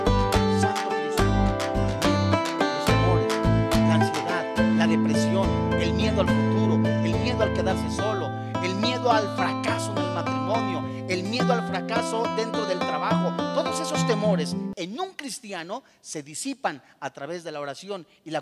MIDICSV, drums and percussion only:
0, 0, Header, 1, 2, 480
1, 0, Start_track
1, 0, Key_signature, 0, "minor"
1, 0, Tempo, 564440
1, 1012, Time_signature, 6, 3, 24, 8
1, 5334, Tempo, 569260
1, 12466, End_track
2, 0, Start_track
2, 0, Title_t, "Drums"
2, 170, Note_on_c, 9, 39, 28
2, 255, Note_off_c, 9, 39, 0
2, 284, Note_on_c, 9, 39, 93
2, 369, Note_off_c, 9, 39, 0
2, 652, Note_on_c, 9, 39, 79
2, 737, Note_off_c, 9, 39, 0
2, 1008, Note_on_c, 9, 39, 97
2, 1093, Note_off_c, 9, 39, 0
2, 1250, Note_on_c, 9, 39, 32
2, 1335, Note_off_c, 9, 39, 0
2, 1367, Note_on_c, 9, 39, 70
2, 1452, Note_off_c, 9, 39, 0
2, 1610, Note_on_c, 9, 39, 34
2, 1695, Note_off_c, 9, 39, 0
2, 1723, Note_on_c, 9, 39, 97
2, 1808, Note_off_c, 9, 39, 0
2, 2093, Note_on_c, 9, 39, 73
2, 2178, Note_off_c, 9, 39, 0
2, 2446, Note_on_c, 9, 39, 85
2, 2531, Note_off_c, 9, 39, 0
2, 2812, Note_on_c, 9, 39, 81
2, 2897, Note_off_c, 9, 39, 0
2, 2926, Note_on_c, 9, 39, 30
2, 3012, Note_off_c, 9, 39, 0
2, 3166, Note_on_c, 9, 39, 99
2, 3252, Note_off_c, 9, 39, 0
2, 3531, Note_on_c, 9, 39, 80
2, 3616, Note_off_c, 9, 39, 0
2, 3654, Note_on_c, 9, 39, 30
2, 3739, Note_off_c, 9, 39, 0
2, 12466, End_track
0, 0, End_of_file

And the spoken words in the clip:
Santo Cristo, los miedos, los temores, la ansiedad, la depresión, el miedo al futuro, el miedo al quedarse solo, el miedo al fracaso en el matrimonio, el miedo al fracaso dentro del trabajo. Todos esos temores en un cristiano se disipan a través de la oración y la